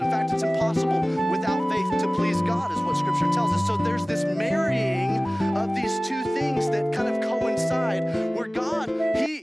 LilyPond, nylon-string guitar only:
\new Staff \with { instrumentName = "Nylon-string guitar" } { \time 4/4 \key c \major \tempo 4 = 104 << { <b c' g'>8 <b c' g'>8. <b c' g'>8 <c' d' a'>8. <c' d' a'>8 r16 <c' d' a'>8 <f b d'>16~ | <f b d'>8 r16 <f b d'>8. <f b d'>8. r16 <f b d'>8 <f b d'>8. <g b e'>16~ | <g b e'>8. <g b e'>8 <g b e'>8. <b f' a'>8 r16 <b f' a'>8 <b f' a'>8. | <c' g' b'>8. <c' g' b'>8 <c' g' b'>8. <e' f' c''>8 r16 <e' f' c''>8 <e' f' c''>8 <c' e' a'>16 | } \\ { e4 e4 fis4 fis4 | g,4 d4 g,4 d4 | c4 g,4 g4 d4 | a4 e4 a4 a4 | } >> }